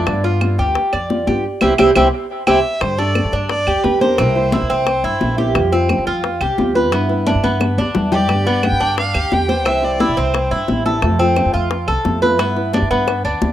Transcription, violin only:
2.48 E5
2.81 C5
2.99 D5
3.50 D5
3.84 B4
4.01 A#4
4.35 C5
4.70 C5
8.13 D5
8.64 G5
8.99 F5
9.33 G5
9.68 E5
9.85 D5
10.19 C5

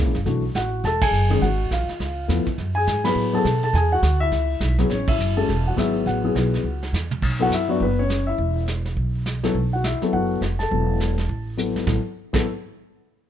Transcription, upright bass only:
0.06 A#1
0.16 F#1
0.26 B1
0.55 A1
0.84 E1
1.11 F#1
1.42 G#1
1.71 A#1
1.88 muted upright bass stroke
2.00 C#2
2.28 E2
2.46 muted upright bass stroke
2.58 F#2
2.87 G#2
3.15 A2
3.45 B2
3.73 E2
4.02 D2
4.31 C#2
4.60 B1
4.89 A1
5.18 F#1
5.48 E1
5.77 G#1
6.06 A1
6.35 B1
6.63 C#2
6.93 E2
7.22 B1
7.49 F#2
7.80 F#1
8.38 E1
8.96 B1
9.55 B1
10.01 muted upright bass stroke
10.13 F#1
10.41 F1
10.71 E1
11.29 A1
11.75 G#1
11.87 A1
12.34 A1

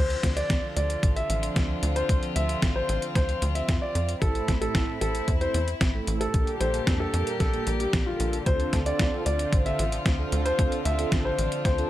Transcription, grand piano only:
Already playing: C5
0.37 D5
0.76 D5
1.16 E5
1.96 C5
2.36 E5
2.76 C5
3.15 C5
3.55 E5
3.82 D5
4.22 A4
4.61 A4
5.01 A4
5.41 C5
6.21 A4
6.60 C5
7.00 A4
7.40 A4
7.80 G4
8.06 F4
8.46 C5
8.86 D5
9.26 D5
9.66 E5
10.45 C5
10.85 E5
11.25 C5
11.65 C5

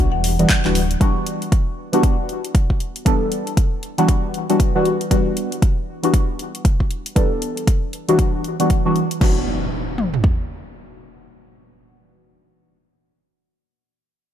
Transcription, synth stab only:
Already playing: E3 G3 B3 D4 F#4
0.39 E3 G3 B3 D4 F#4
0.65 E3 G3 B3 D4 F#4
1.00 E3 G3 B3 D4 F#4
1.93 E3 G3 B3 D4 F#4
3.05 E3 G3 B3 D4 A4
3.98 E3 G3 B3 D4 F#4
4.49 E3 G3 B3 D4 F#4
4.75 E3 G3 B3 D4 F#4
5.10 E3 G3 B3 D4 F#4
6.03 E3 G3 B3 D4 F#4
7.15 E3 G3 B3 D4 A4
8.08 E3 G3 B3 D4 F#4
8.59 E3 G3 B3 D4 F#4
8.85 E3 G3 B3 D4 F#4
9.20 E3 G3 B3 D4 F#4

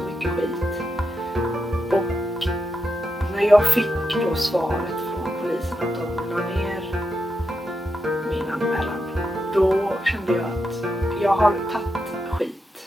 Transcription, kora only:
Already playing: D#3 A#3 C4 G4 A#4
0.24 F3
0.61 C5
0.80 C4
1.17 A4
1.35 A#2
1.54 D5
1.73 D5
1.91 F3
2.10 F5
2.47 F3
2.84 C5
3.03 C4
3.40 A4
3.59 D#3
3.77 G4
3.96 G4
4.14 A#3
4.34 A#4
4.70 F3
4.89 A4
5.26 C4
5.45 F4
5.81 A#2 F5
6.00 F5
6.37 F3 D5
6.56 A#4
6.93 F3
7.11 A4
7.49 C4
7.67 F4
8.04 D#3 A#4
8.23 A#4
8.60 A#3 G4
8.79 D#4
9.16 F3
9.35 A4
9.72 C4
9.91 F4
10.28 A#2 F5
10.47 F5
10.83 F3 D5
11.03 A#4
11.40 F3
11.58 A4
11.95 C4
12.13 F4

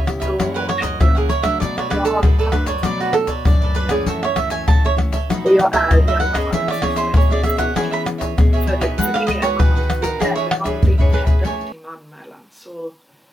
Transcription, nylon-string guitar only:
Already playing: C#3
0.08 B3 E4 G4
0.39 F#2 E3 A#3 C#4
1.00 C#3 E3 A#3 C#4
1.44 F#3 A3 D4
1.63 B2
1.92 F#3 A3 D4
2.24 F#2
2.53 F#3 A3 D4
2.84 B2 F#3 A3 D4
3.47 F#2 F#3 A3 D4
3.89 E3 A3 C#4
4.07 F#2
4.38 E3 A3 C#4
4.68 C#3
4.96 E3 A3 C#4
5.29 B2 F#3 A3 D#4
5.90 F#2 F#3 A3 D#4
6.34 B3 C#4 G#4
6.53 E3
6.82 B3 C#4 G#4
7.14 B2
7.30 B3 C#4 G#4
7.44 B3 C#4 G#4
7.76 E3 B3 C#4 G#4
8.37 B2 B3 C#4 G#4
8.81 D#4 F#4 B4
8.99 G#3
9.43 D#4 F#4 B4
9.60 D#3
9.76 D#4 F#4 B4
10.20 E3 D4 G#4 C#5
10.65 D4 G#4 C#5
10.84 B2
10.99 D4 G#4 C#5
11.27 C#4 G#4 B4
11.44 A3

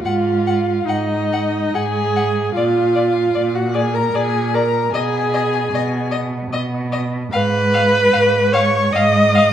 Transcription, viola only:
0.03 F4
0.86 D#4
1.74 G#4
2.55 F4
3.55 F#4
3.74 G#4
3.94 A#4
4.15 G#4
4.54 A#4
4.92 G#4
7.32 B4
8.53 C#5
8.92 D#5

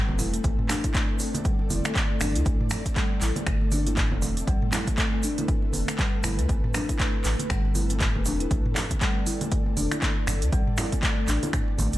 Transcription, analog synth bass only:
0.08 E1
0.44 A1
1.70 E1
2.21 G1
2.35 D2
2.46 A1
3.22 A1
3.47 G1
4.12 E1
4.47 A1
5.74 E1
6.24 G1
6.39 D2
6.49 A1
7.25 A1
7.50 G1
8.15 E1
8.51 A1
9.77 E1
10.27 G1
10.42 D2
10.52 A1
11.28 A1
11.79 A1
11.93 G1

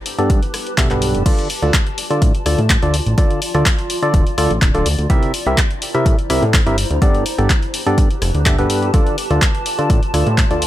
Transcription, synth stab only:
0.19 G2 B3 D4 G4 A4 D5
0.78 G2 B3 D4 G4 A4 E5
0.91 G2 B3 D4 G4 A4 B4
1.26 D3 F4 A4 D5
1.63 D3 F4 A4 D5
2.11 D3 F4 A4 D5
2.46 D3 F4 A4 D5
2.83 D3 F4 A4 D5
3.18 D3 F4 A4 D5
3.55 D3 F4 A4 D5
4.03 D3 F4 A4 D5
4.38 D3 F4 A4 D5
4.75 D3 F4 A4 D5
5.10 C3 C4 E4 G4 A#4 E5
5.47 C3 C4 E4 G4 A#4 E5
5.95 C3 C4 E4 G4 A#4 E5
6.30 C3 C4 E4 G4 A#4 E5
6.67 C4 E4 G4 A#4 E5
7.02 G2 B3 D4 G4 A4 D5
7.38 G2 B3 D4 G4 A4 D5
7.87 G2 B3 D4 G4 A4 D5
8.46 G2 B3 D4 G4 A4 E5
8.59 G2 B3 D4 G4 A4 B4
8.94 D3 F4 A4 D5
9.31 D3 F4 A4 D5
9.79 D3 F4 A4 D5
10.14 D3 F4 A4 D5
10.51 D3 F4 A4 D5

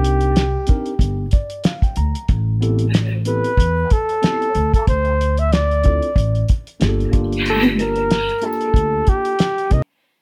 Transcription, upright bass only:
Already playing: C2
0.99 G1
1.97 D2
2.29 A1
3.57 E2
4.55 D2
4.87 D2
6.16 A1
6.81 G1
7.13 G1
8.74 D2
9.71 C2

